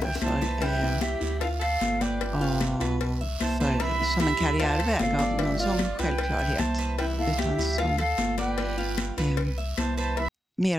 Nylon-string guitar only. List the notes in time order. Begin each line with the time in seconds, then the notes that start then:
0.21 E3 G3 E4
0.61 C3 E3 G3 B3 E4
0.81 E3 G3 B3 E4
1.00 E3 G3 B3 E4
1.20 E3 G3 B3 E4
1.41 muted nylon-string guitar stroke
1.80 D3 A3 C4 F4
2.20 G3 B3 F4
2.40 B3 F4
2.60 G3 B3 F4
2.80 B3 F4
3.00 muted nylon-string guitar stroke
3.40 E3 G3 B3 E4
3.79 C3 E3 G3 B3 E4
3.99 E3 G3 B3 E4
4.20 E3 G3 B3 E4
4.40 E3 G3 B3 E4
4.60 muted nylon-string guitar stroke
5.00 D3 A3 C4 F4
5.39 G3 B3 F4
5.59 B3 F4
5.79 G3 B3
5.99 B3 F4
6.19 muted nylon-string guitar stroke
6.58 E3 G3 E4
6.98 C3 E3 G3 B3 E4
7.18 E3 G3 B3 E4
7.39 G3 B3 E4
7.58 E3 G3 B3 E4
7.78 muted nylon-string guitar stroke
8.17 D3 A3 C4 F4
8.57 G3 B3 F4
8.77 B3 F4
8.97 G3 B3 F4
9.17 B3 F4
9.37 muted nylon-string guitar stroke
9.77 E3 G3 B3 E4
10.17 C3 E3 G3 B3 E4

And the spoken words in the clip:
det för, eh, för som en karriärväg av någon sån självklarhet. Utan som eh, mer